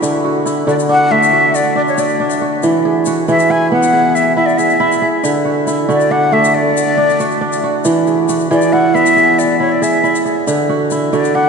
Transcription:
0.00 0.66 D3 medium
0.00 0.36 B3 medium
0.00 0.45 E4 medium
0.00 0.24 F#4 medium
0.00 0.74 G#4 medium
0.00 shaker medium
0.24 0.67 F#4 medium
0.46 2.02 E4 medium
0.46 shaker medium
0.67 2.68 D3 medium
0.67 1.33 F#4 medium
0.67 0.74 D5 medium
0.67 shaker soft
0.79 shaker soft
0.89 1.75 D4 medium
0.89 1.13 F#5 loud
1.11 2.91 A3 medium
1.11 1.57 E5 loud
1.23 shaker medium
1.33 1.97 F#4 medium
1.55 1.76 D5 medium
1.55 shaker medium
1.76 2.19 D4 medium
1.76 1.82 D5 medium
1.88 2.01 C#5 medium
1.88 shaker soft
1.98 2.41 F#4 medium
1.98 2.47 D5 medium
1.98 shaker medium
2.09 shaker soft
2.20 3.88 D4 medium
2.30 shaker medium
2.41 3.06 F#4 medium
2.63 3.27 E3 medium
2.63 shaker medium
2.85 3.28 G#4 medium
3.06 4.53 F#4 medium
3.06 shaker medium
3.28 5.29 E3 medium
3.28 3.93 G#4 medium
3.28 3.52 E5 medium
3.28 shaker soft
3.39 shaker soft
3.50 4.36 E4 medium
3.50 3.72 G#5 medium
3.72 5.58 B3 medium
3.72 4.17 F#5 medium
3.83 shaker medium
3.93 4.58 G#4 medium
4.15 4.36 E5 medium
4.15 shaker medium
4.36 4.79 E4 medium
4.36 4.48 E5 medium
4.46 4.59 D5 medium
4.46 shaker soft
4.58 5.01 G#4 medium
4.58 5.07 E5 medium
4.58 shaker medium
4.70 shaker soft
4.80 5.67 E4 medium
4.92 shaker soft
5.02 6.38 G#4 medium
5.24 5.87 D3 medium
5.24 shaker medium
5.45 5.88 F#4 medium
5.67 7.24 E4 medium
5.67 shaker medium
5.89 7.90 D3 medium
5.89 7.19 F#4 medium
5.89 6.13 D5 medium
5.89 shaker soft
6.00 shaker soft
6.11 6.97 D4 medium
6.11 6.35 F#5 medium
6.32 8.13 A3 medium
6.32 6.56 E5 medium
6.44 shaker medium
6.55 7.63 D5 medium
6.77 shaker medium
6.97 7.41 D4 medium
7.10 shaker soft
7.20 7.63 F#4 medium
7.20 shaker medium
7.31 shaker soft
7.41 9.09 D4 medium
7.52 shaker medium
7.64 8.29 F#4 medium
7.85 8.50 E3 medium
7.85 shaker medium
8.07 8.50 G#4 medium
8.07 shaker soft
8.29 9.75 F#4 medium
8.29 shaker medium
8.40 shaker soft
8.51 10.52 E3 medium
8.51 9.16 G#4 medium
8.51 8.74 D5 medium
8.51 shaker soft
8.62 shaker medium
8.73 9.59 E4 medium
8.73 8.96 F#5 medium
8.94 10.81 B3 medium
8.94 9.40 E5 loud
8.94 shaker soft
9.06 shaker medium
9.16 9.81 G#4 medium
9.16 shaker soft
9.39 9.60 D5 medium
9.39 shaker medium
9.60 10.03 E4 medium
9.60 9.73 C#5 medium
9.72 9.85 D5 medium
9.82 10.25 G#4 medium
9.82 10.31 E5 medium
9.82 shaker medium
10.04 10.91 E4 medium
10.04 shaker soft
10.15 shaker medium
10.25 11.48 G#4 medium
10.25 shaker soft
10.47 11.12 D3 medium
10.47 shaker medium
10.69 11.12 F#4 medium
10.91 11.48 E4 medium
10.91 shaker medium
11.13 11.48 D3 medium
11.13 11.48 F#4 medium
11.13 11.36 D5 medium
11.13 shaker soft
11.24 shaker soft
11.35 11.48 D4 medium
11.35 11.48 F#5 medium

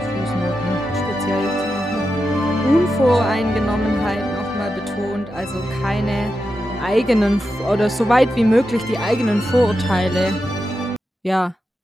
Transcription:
0.00 0.88 A1 soft
0.00 0.87 A2 medium
0.00 0.55 C4 soft
0.00 0.89 C4 soft
0.00 0.90 C4 soft
0.00 0.53 D4 soft
0.00 0.86 D4 soft
0.00 0.55 F#4 medium
0.00 0.22 C5 medium
0.00 0.54 D5 soft
0.00 0.85 D5 soft
0.00 0.20 E5 medium
0.20 0.54 D5 medium
0.20 0.38 F#5 medium
0.37 0.54 G5 medium
0.54 0.90 C4 medium
0.54 0.89 D4 medium
0.54 0.90 F#4 soft
0.54 1.24 D5 medium
0.54 0.89 D5 medium
0.54 0.81 A5 medium
0.82 1.44 B5 medium
0.89 1.97 G1 medium
0.89 1.96 G2 medium
0.89 1.39 G2 medium
0.89 1.97 B3 medium
0.89 1.95 B3 medium
0.89 1.98 B3 medium
0.89 2.86 D4 medium
0.89 1.95 D4 medium
0.89 1.97 G4 medium
0.89 1.95 D5 medium
0.89 2.87 D5 medium
1.26 1.63 D5 medium
1.42 1.95 E6 medium
1.62 1.99 B4 medium
1.96 3.02 F#1 medium
1.96 3.02 F#2 medium
1.96 2.86 A3 medium
1.96 3.04 A3 medium
1.96 3.06 A3 medium
1.96 3.02 D4 medium
1.96 3.05 A4 medium
1.96 2.33 A4 medium
1.96 3.02 D5 medium
1.96 2.23 D6 medium
2.23 2.67 C6 medium
2.31 2.67 C5 medium
2.67 3.06 D5 medium
2.67 2.86 B5 medium
3.03 3.41 G1 medium
3.03 3.41 G2 medium
3.03 3.38 B3 medium
3.03 3.40 B3 soft
3.03 3.42 B3 medium
3.03 3.40 D4 medium
3.03 3.38 D4 medium
3.03 3.40 G4 medium
3.03 5.10 D5 soft
3.03 3.39 D5 medium
3.03 3.40 E5 medium
3.03 3.30 A5 medium
3.32 3.41 G5 medium
3.40 3.78 B1 soft
3.40 3.78 B2 medium
3.40 3.78 G3 soft
3.40 3.79 G3 soft
3.40 3.77 B3 soft
3.40 3.77 D4 soft
3.40 3.77 G4 soft
3.40 3.76 D5 soft
3.40 3.77 D5 soft
3.40 3.68 F#5 medium
3.69 3.78 E5 medium
3.77 4.16 D2 soft
3.77 4.16 D3 soft
3.77 4.16 C4 soft
3.77 4.18 C4 soft
3.77 4.17 C4 soft
3.77 4.14 D4 soft
3.77 4.16 D4 soft
3.77 4.16 A4 soft
3.77 4.18 A4 soft
3.77 4.15 D5 soft
3.77 4.16 F#5 medium
4.15 5.12 G1 soft
4.15 5.12 G2 soft
4.15 5.14 B3 soft
4.15 5.15 B3 soft
4.15 5.12 D4 soft
4.15 5.13 D4 soft
4.15 5.13 G4 soft
4.15 4.53 B4 soft
4.15 5.13 D5 soft
4.15 4.94 G5 medium
4.57 4.79 E5 medium
4.78 4.95 D5 soft
4.96 5.17 C5 soft
5.16 5.34 B4 soft
5.33 6.34 C2 soft
5.33 6.33 C3 medium
5.33 7.37 G3 medium
5.33 6.34 E4 soft
5.33 7.36 G4 medium
5.33 6.34 C5 soft
5.33 5.66 E6 medium
5.68 5.95 C6 medium
5.95 6.04 B5 medium
6.04 6.29 A5 medium
6.32 6.39 G5 medium
6.37 7.40 B1 soft
6.37 7.40 B2 medium
6.37 7.37 F4 soft
6.37 7.36 D5 soft
6.37 7.06 B5 medium
7.07 7.23 C6 medium
7.25 7.41 D6 medium
7.40 8.40 C2 soft
7.40 8.40 C3 medium
7.40 8.38 G3 medium
7.40 8.38 E4 medium
7.40 8.39 G4 medium
7.40 9.39 C5 medium
7.40 7.75 C6 medium
7.75 8.08 A5 medium
8.08 8.42 G5 medium
8.41 9.40 A1 medium
8.41 9.40 A2 medium
8.41 10.40 C4 medium
8.41 9.39 F4 medium
8.41 10.40 A4 medium
8.41 8.67 A5 medium
8.66 8.75 B5 medium
8.74 8.91 C6 medium
8.93 9.09 D6 medium
9.09 9.34 E6 medium
9.34 9.43 F6 medium
9.42 10.43 F#1 medium
9.42 10.43 F#2 medium
9.42 10.96 D4 medium
9.42 10.96 D5 medium
9.42 9.68 F#6 medium
9.68 9.71 G6 medium
9.75 10.08 A6 medium
10.10 10.26 F#6 medium
10.26 10.33 E6 medium
10.43 10.96 G1 medium
10.43 10.96 G2 medium
10.43 10.90 G2 medium
10.43 10.96 B3 medium
10.43 10.96 G4 medium
10.43 10.68 D6 medium
10.68 10.77 E6 medium
10.78 10.84 D6 medium

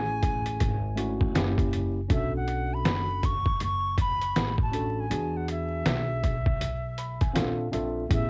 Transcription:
0.00 0.56 A1 medium
0.00 0.75 A3 medium
0.00 0.75 C#4 medium
0.00 0.76 E4 medium
0.00 0.76 G#4 medium
0.00 1.22 G#5 loud
0.23 kick medium
0.23 closed hi-hat medium
0.46 closed hi-hat medium
0.60 1.31 G#1 loud
0.60 kick medium
0.60 closed hi-hat loud
0.96 1.34 A3 medium
0.96 1.34 C#4 medium
0.96 1.35 E4 medium
0.96 1.35 F#4 loud
0.96 closed hi-hat medium
1.21 kick medium
1.34 2.06 F#1 loud
1.34 1.99 A#3 medium
1.34 1.99 C#4 medium
1.34 2.00 E4 medium
1.34 2.00 G4 loud
1.34 snare loud
1.34 closed hi-hat loud
1.58 kick loud
1.58 closed hi-hat soft
1.73 closed hi-hat medium
2.08 2.81 B1 loud
2.08 3.33 C#4 medium
2.08 3.33 D4 medium
2.08 3.34 F#4 medium
2.08 3.34 A4 medium
2.08 kick loud
2.08 closed hi-hat medium
2.13 2.33 E5 medium
2.37 2.75 F#5 medium
2.48 closed hi-hat medium
2.74 3.27 B5 loud
2.85 3.56 F#1 loud
2.85 snare loud
2.85 closed hi-hat medium
3.23 3.62 C#6 loud
3.23 kick medium
3.23 closed hi-hat medium
3.46 kick medium
3.60 4.32 F#1 medium
3.60 3.97 C#6 loud
3.60 closed hi-hat medium
3.98 4.56 B5 loud
3.98 kick medium
3.98 closed hi-hat medium
4.22 closed hi-hat medium
4.36 5.07 A1 medium
4.36 snare loud
4.36 closed hi-hat loud
4.58 kick medium
4.63 5.01 A5 medium
4.72 5.04 C#4 medium
4.72 5.04 D4 medium
4.72 5.05 F#4 medium
4.72 5.05 A4 medium
4.72 closed hi-hat medium
5.00 5.38 G#5 medium
5.09 5.82 E2 loud
5.09 6.33 B3 medium
5.09 6.33 D4 medium
5.09 6.34 F#4 medium
5.09 6.34 G#4 medium
5.09 closed hi-hat medium
5.37 5.49 F#5 medium
5.48 7.70 E5 medium
5.48 closed hi-hat medium
5.86 6.57 B1 loud
5.86 snare loud
5.86 closed hi-hat medium
6.24 kick medium
6.24 closed hi-hat medium
6.46 kick medium
6.61 7.32 B1 medium
6.61 closed hi-hat medium
6.98 7.20 B5 medium
6.98 closed hi-hat medium
7.21 7.34 G#5 medium
7.21 kick medium
7.21 closed hi-hat medium
7.34 7.71 A#1 loud
7.34 7.66 C4 medium
7.34 7.67 D4 medium
7.34 7.68 F4 medium
7.34 7.68 A4 loud
7.34 7.70 F5 medium
7.34 snare medium
7.34 closed hi-hat loud
7.72 8.09 A#1 medium
7.72 8.04 C4 medium
7.72 8.04 D4 medium
7.72 8.05 F4 medium
7.72 8.06 A4 loud
7.72 8.08 E5 medium
7.72 closed hi-hat medium
8.09 8.29 A1 loud
8.09 8.29 B3 medium
8.09 8.29 C#4 medium
8.09 8.29 E4 medium
8.09 8.29 G#4 medium
8.09 kick loud
8.09 closed hi-hat loud
8.13 8.29 E5 loud

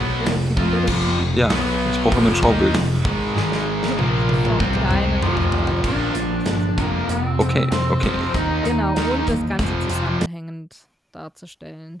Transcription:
0.00 0.24 B1 loud
0.00 0.24 B2 medium
0.00 0.25 F#3 medium
0.00 0.25 B3 medium
0.25 0.55 F1 medium
0.25 0.50 F2 medium
0.25 0.51 C3 medium
0.25 snare loud
0.25 open hi-hat medium
0.57 0.86 F2 medium
0.57 0.87 F3 medium
0.57 0.87 C4 medium
0.57 0.88 F4 loud
0.57 kick loud
0.87 1.17 F1 medium
0.87 1.18 F2 loud
0.87 1.18 C3 loud
0.87 1.19 F3 loud
0.87 kick loud
0.87 crash loud
1.19 1.48 F1 medium
1.19 1.44 F2 medium
1.19 1.44 C3 medium
1.49 2.07 B1 medium
1.49 2.11 B2 loud
1.49 2.11 F#3 loud
1.49 2.12 B3 loud
1.49 snare loud
1.49 open hi-hat medium
2.12 2.41 F1 loud
2.12 2.42 F2 medium
2.12 2.42 C3 medium
2.12 2.43 F3 loud
2.12 kick loud
2.12 open hi-hat medium
2.42 2.71 D#2 medium
2.42 2.73 D#3 medium
2.42 2.73 A#3 loud
2.42 2.74 D#4 loud
2.42 kick loud
2.74 3.03 F1 medium
2.74 2.99 F2 medium
2.74 3.00 C3 medium
2.74 snare loud
2.74 open hi-hat medium
3.05 3.34 G#1 medium
3.05 3.34 G#2 loud
3.05 3.36 D#3 medium
3.05 3.36 G#3 loud
3.05 kick loud
3.35 3.94 G#1 medium
3.35 3.97 G#2 loud
3.35 3.97 D#3 loud
3.35 3.98 G#3 loud
3.35 snare medium
3.52 snare medium
3.83 snare medium
3.97 4.56 A#1 medium
3.97 4.59 A#2 loud
3.97 4.60 F3 loud
3.97 4.60 A#3 loud
3.97 high tom medium
4.29 high tom medium
4.45 mid tom medium
4.60 5.18 C2 loud
4.60 5.21 C3 medium
4.60 5.21 G3 medium
4.60 5.22 C4 loud
4.60 kick loud
4.75 mid tom medium
4.91 mid tom medium
5.22 5.81 F1 loud
5.22 5.84 F2 medium
5.22 5.83 C3 loud
5.22 5.84 F3 medium
5.22 mid tom loud
5.37 floor tom medium
5.52 floor tom loud
5.67 floor tom medium
5.84 6.07 A#1 medium
5.84 6.14 A#2 medium
5.84 6.14 F3 medium
5.84 6.14 A#3 medium
5.84 6.82 D4 medium
5.84 kick medium
5.84 crash medium
6.15 6.39 A#1 medium
6.15 6.44 A#2 medium
6.15 6.44 F3 medium
6.15 closed hi-hat medium
6.46 6.70 G1 medium
6.46 6.75 A#2 medium
6.46 6.75 F3 medium
6.46 snare loud
6.46 closed hi-hat medium
6.77 7.01 F1 medium
6.77 7.07 F2 medium
6.77 7.08 C3 medium
6.77 7.08 F3 medium
6.77 7.08 A#3 medium
6.77 kick loud
6.77 closed hi-hat medium
7.09 7.55 F1 medium
7.09 7.38 F2 medium
7.09 7.38 C3 medium
7.09 7.70 C4 medium
7.09 closed hi-hat medium
7.41 7.69 F2 medium
7.41 7.69 C3 medium
7.41 closed hi-hat medium
7.71 8.00 F2 medium
7.71 7.94 F2 medium
7.71 8.00 C3 medium
7.71 8.36 C4 medium
7.71 snare loud
7.71 closed hi-hat medium
8.03 8.26 F1 medium
8.03 8.32 F2 medium
8.03 8.33 C3 medium
8.03 8.33 F3 medium
8.03 kick medium
8.03 closed hi-hat medium
8.33 8.58 D#2 medium
8.33 8.63 D#3 medium
8.33 8.64 A#3 medium
8.33 8.63 D#4 loud
8.33 8.64 D#4 loud
8.33 kick loud
8.33 closed hi-hat medium
8.64 8.89 D#2 medium
8.64 8.94 D#3 medium
8.64 8.94 A#3 medium
8.64 9.23 D#4 medium
8.64 closed hi-hat medium
8.96 9.20 D#2 medium
8.96 9.26 D#3 medium
8.96 9.27 A#3 medium
8.96 9.27 D#4 medium
8.96 snare loud
8.96 closed hi-hat medium
9.28 9.51 E2 medium
9.28 9.56 D#3 medium
9.28 9.56 A#3 medium
9.28 kick medium
9.28 closed hi-hat medium
9.59 9.82 F1 medium
9.59 9.89 F2 medium
9.59 9.89 C3 medium
9.59 9.89 F3 medium
9.59 kick loud
9.59 closed hi-hat medium
9.89 10.13 F1 medium
9.89 10.19 F2 medium
9.89 10.20 C3 medium
9.89 10.20 F3 medium
9.89 closed hi-hat medium
10.20 10.26 F1 medium
10.20 10.26 F2 medium
10.20 10.26 C3 medium
10.20 snare loud
10.20 closed hi-hat medium

